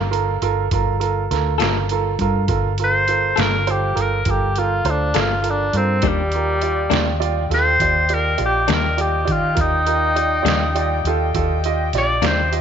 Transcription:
Already playing: fingered electric bass G1, tenor saxophone A#3
0.11 grand piano F4 A4 A#4, closed hi-hat
0.42 fingered electric bass G1, grand piano F4 A4 A#4, closed hi-hat
0.71 fingered electric bass G1, grand piano F4 A4 A#4, kick, closed hi-hat
1.00 grand piano F4 A4 A#4, closed hi-hat
1.31 fingered electric bass D2, grand piano F4 A4 A#4, snare, closed hi-hat
1.58 fingered electric bass G1, clean electric guitar G3 A#3 F4 A4, grand piano F4 A4 A#4, snare, closed hi-hat
1.89 grand piano F4 A4 A#4, closed hi-hat
2.19 fingered electric bass G2, grand piano F4 A4 A#4, kick, closed hi-hat
2.48 fingered electric bass G1, grand piano F4 A4 A#4, kick, closed hi-hat
2.78 grand piano F4 A4 A#4, closed hi-hat
2.84 tenor saxophone C5
3.08 grand piano F4 A4 A#4, closed hi-hat
3.36 fingered electric bass G1, clean electric guitar G3 A#3 F4 A4, grand piano F4 A4 A#4, snare, closed hi-hat
3.41 tenor saxophone A#4
3.67 grand piano F4 A4 C5, tenor saxophone G4, closed hi-hat
3.95 fingered electric bass G1, grand piano F4 A4 A#4, closed hi-hat
4.01 tenor saxophone A#4
4.25 fingered electric bass G1, grand piano F4 A4 A#4, kick, closed hi-hat
4.30 tenor saxophone G4
4.56 grand piano F4 A4 A#4, tenor saxophone F4, closed hi-hat
4.85 fingered electric bass D2, grand piano F4 A4 C5, closed hi-hat
4.90 tenor saxophone D4
5.14 fingered electric bass G1, clean electric guitar G3 A#3 F4 A4, grand piano F4 A4 A#4, snare, closed hi-hat
5.20 tenor saxophone F4
5.42 grand piano F4 A4 A#4, closed hi-hat
5.50 tenor saxophone D4
5.73 fingered electric bass G2, tenor saxophone C4, grand piano F4 A4 A#4, closed hi-hat
6.02 fingered electric bass D#2, clean electric guitar D#3 G3 A#3 D4, grand piano F4 G4 D5, horn section G4 D5 D#5 G5, kick, closed hi-hat
6.08 tenor saxophone G3
6.32 grand piano F4 G4 A#4, closed hi-hat
6.61 grand piano F4 G4 D5, closed hi-hat
6.90 fingered electric bass D#2, clean electric guitar D#3 G3 A#3 D4, grand piano F4 G4 D5, snare, closed hi-hat
7.20 grand piano F4 G4 D5, closed hi-hat
7.50 fingered electric bass D#2, grand piano F4 G4 A4, snare, closed hi-hat
7.55 tenor saxophone C5
7.80 fingered electric bass D#2, grand piano F4 G4 D5, kick, closed hi-hat
8.09 grand piano F4 G4 D5, closed hi-hat
8.14 tenor saxophone A#4
8.38 fingered electric bass A#1, grand piano F4 G4 D5, closed hi-hat
8.46 tenor saxophone G4
8.67 fingered electric bass D#2, clean electric guitar D#3 G3 A#3 D4, grand piano F4 G4 D5, snare, closed hi-hat
8.73 tenor saxophone A#4
8.97 grand piano F4 G4 D5, tenor saxophone G4, closed hi-hat
9.25 fingered electric bass D#3, grand piano F4 G4 D5, kick, closed hi-hat
9.32 tenor saxophone F4
9.55 fingered electric bass D#2, grand piano F4 G4 A#4, kick, closed hi-hat
9.60 tenor saxophone D#4
9.87 grand piano F4 G4 A#4, closed hi-hat
10.16 grand piano F4 G4 D5, closed hi-hat
10.43 fingered electric bass D#2, clean electric guitar D#3 G3 A#3 D4, grand piano F4 G4 D5, closed hi-hat
10.48 snare
10.75 grand piano F4 G4 D5, closed hi-hat
11.04 fingered electric bass D#2, grand piano F4 G4 A4, closed hi-hat
11.35 fingered electric bass D#2, grand piano F4 G4 A4, kick, closed hi-hat
11.64 grand piano F4 G4 D#5, closed hi-hat
11.93 fingered electric bass A#1, grand piano F4 G4 D5, snare, closed hi-hat
11.98 tenor saxophone D5
12.22 fingered electric bass D#2, clean electric guitar D#3 G3 A#3 D4, grand piano F4 G4 D5, snare, closed hi-hat
12.27 tenor saxophone C5
12.52 grand piano F4 G4 D#5, closed hi-hat

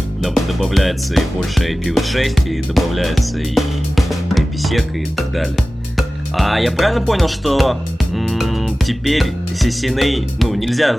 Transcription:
Already playing: fingered electric bass G#1
0.23 closed hi-hat
0.36 fingered electric bass A#1, snare, closed hi-hat
0.49 snare
0.63 closed hi-hat
0.76 fingered electric bass C2, kick, closed hi-hat
1.02 closed hi-hat
1.16 fingered electric bass G1, kick, snare, closed hi-hat
1.42 snare, closed hi-hat
1.57 fingered electric bass F1, kick, closed hi-hat
1.84 closed hi-hat
1.96 fingered electric bass A1, snare, closed hi-hat
2.10 snare
2.23 closed hi-hat
2.37 fingered electric bass C2, kick, closed hi-hat
2.63 closed hi-hat
2.77 fingered electric bass A1, kick, snare, closed hi-hat
3.04 snare, closed hi-hat
3.17 fingered electric bass A#1, kick, closed hi-hat
3.44 closed hi-hat
3.57 fingered electric bass D2, snare, closed hi-hat
3.70 snare
3.84 closed hi-hat
3.98 fingered electric bass F2, kick, snare
4.11 snare
4.31 high tom
4.37 fingered electric bass D2, kick, mid tom
4.64 floor tom
4.71 floor tom
4.78 fingered electric bass D#2, kick, closed hi-hat
5.05 closed hi-hat
5.18 fingered electric bass C2, cross-stick, closed hi-hat
5.44 closed hi-hat
5.58 fingered electric bass A#1, kick, closed hi-hat
5.84 closed hi-hat
5.98 fingered electric bass D2, kick, cross-stick, closed hi-hat
6.25 closed hi-hat
6.39 fingered electric bass E2, kick, closed hi-hat
6.66 closed hi-hat
6.78 fingered electric bass C2, cross-stick, closed hi-hat
6.92 cross-stick
7.06 closed hi-hat
7.19 fingered electric bass G1, kick, closed hi-hat
7.46 closed hi-hat
7.59 fingered electric bass E2, kick, cross-stick, closed hi-hat
7.86 closed hi-hat
8.00 fingered electric bass F2, kick, closed hi-hat
8.28 closed hi-hat
8.40 fingered electric bass C2, cross-stick, closed hi-hat
8.54 cross-stick
8.67 closed hi-hat
8.81 fingered electric bass A#1, kick, closed hi-hat
9.07 closed hi-hat
9.20 fingered electric bass F2, kick, cross-stick, closed hi-hat
9.47 cross-stick, closed hi-hat
9.61 fingered electric bass A#1, kick, closed hi-hat
9.88 closed hi-hat
10.00 fingered electric bass C2, cross-stick, closed hi-hat
10.14 cross-stick
10.28 closed hi-hat
10.41 fingered electric bass A#1, kick, closed hi-hat

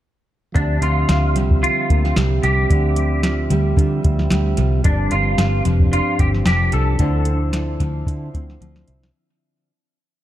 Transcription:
0.52 picked electric bass D2, nylon-string guitar D3, tonewheel organ F3 C4 E5, clean electric guitar D4, kick, closed hi-hat
0.58 tonewheel organ G4
0.82 picked electric bass D2, nylon-string guitar C4, clean electric guitar F4, closed hi-hat
1.09 picked electric bass D2, nylon-string guitar F4, snare, closed hi-hat
1.36 picked electric bass C2, nylon-string guitar G3, closed hi-hat
1.51 kick
1.62 nylon-string guitar F4, clean electric guitar F4, closed hi-hat
1.90 picked electric bass D2, nylon-string guitar A#3, kick, closed hi-hat
2.05 nylon-string guitar C4, snare
2.16 picked electric bass C2, nylon-string guitar G3, snare, closed hi-hat
2.43 picked electric bass C2, nylon-string guitar F4, clean electric guitar G4, closed hi-hat
2.70 picked electric bass D2, nylon-string guitar D3, kick, closed hi-hat
2.96 nylon-string guitar C4, closed hi-hat
3.23 nylon-string guitar F4, snare, closed hi-hat
3.50 picked electric bass D2, nylon-string guitar G3, closed hi-hat
3.76 picked electric bass D3, nylon-string guitar F4, kick, closed hi-hat
4.03 picked electric bass D2, nylon-string guitar C4, kick, closed hi-hat
4.19 snare
4.30 picked electric bass D2, nylon-string guitar G3, snare, closed hi-hat
4.57 picked electric bass C2, nylon-string guitar F4, closed hi-hat
4.82 picked electric bass G1, nylon-string guitar G2, tonewheel organ F3 C4 D4, clean electric guitar D4, kick, closed hi-hat
4.87 tonewheel organ G4
5.11 picked electric bass G1, nylon-string guitar C4, clean electric guitar F4, closed hi-hat
5.38 picked electric bass G1, nylon-string guitar D4, snare, closed hi-hat
5.65 picked electric bass F1, nylon-string guitar F3, closed hi-hat
5.80 kick
5.92 nylon-string guitar D4, clean electric guitar F4, closed hi-hat
6.19 picked electric bass G1, nylon-string guitar C4, clean electric guitar G4, kick, closed hi-hat
6.35 snare
6.46 picked electric bass F1, nylon-string guitar F3, clean electric guitar G4, snare, closed hi-hat
6.72 picked electric bass C2, nylon-string guitar D4, clean electric guitar A4, closed hi-hat
6.97 picked electric bass D2, nylon-string guitar D3, tonewheel organ F3 D4 E4, kick, closed hi-hat
7.02 tonewheel organ C5
7.25 nylon-string guitar C4, closed hi-hat
7.52 nylon-string guitar E4, snare, closed hi-hat
7.80 picked electric bass D2, nylon-string guitar F3, kick, closed hi-hat
8.07 picked electric bass D3, nylon-string guitar E4, kick, closed hi-hat
8.34 picked electric bass D2, nylon-string guitar C4, kick, closed hi-hat
8.50 snare
8.60 picked electric bass D2, nylon-string guitar F3, closed hi-hat
8.76 snare
8.88 picked electric bass C2, nylon-string guitar E4, closed hi-hat
9.03 snare

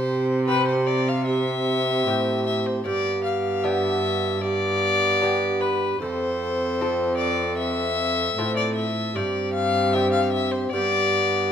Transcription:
Already playing: lute C3, cello C3, trombone C4, recorder G4, violin C5
0.47 lute C4 G4, violin B4
0.67 violin C5
0.87 violin D5
1.09 violin F5
1.26 trombone C4, recorder G4, violin E5
2.06 cello A2, lute A2 C4 G4
2.46 violin E5
2.66 violin C5
2.84 cello G2, lute G2, trombone B3, recorder G4, violin D5
3.24 violin F5
3.63 lute B3 D4 G4, violin E5
4.41 trombone B3, recorder G4, violin D5
5.22 lute B3 D4 G4
5.61 violin B4
6.00 cello F2, lute F2, trombone C4, recorder A4, violin C5
6.81 lute C4 F4 A4
7.17 violin D5
7.57 violin E5
8.36 cello A2, lute A2 C4 F4 A4
8.57 violin D5
8.75 violin E5
9.13 cello G2, lute G2, trombone C4, recorder G4, violin D5
9.53 violin F5
9.93 lute C4 D4 G4, violin E5
10.12 violin F5
10.32 violin E5
10.52 violin C5
10.71 lute G2, cello G2, trombone B3, recorder G4, violin D5

